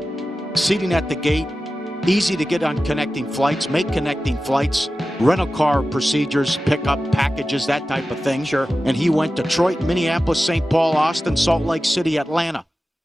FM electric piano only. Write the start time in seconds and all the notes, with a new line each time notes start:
Already playing: B3 D4 F#4 A4 D5
0.90 B3 D4 F#4 A4 F#5
2.76 A3 C#4 E4 G#4 C#5
3.86 A3 C#4 E4 G#4 F#5
5.72 A3 C#4 D4 F#4 C#5
6.83 A3 C#4 D4 F#4 E5
8.69 G3 B3 C4 E4 B4
9.79 G3 B3 C4 E4 D5
11.26 A3 C#4 E4 G#4
11.31 C#5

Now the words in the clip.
seating at the gate, easy to get on connecting flights, make connecting flights, rental car procedures, pickup packages, that type of thing. Sure. And he went Detroit, Minneapolis, St. Paul, Austin, Salt Lake City, Atlanta.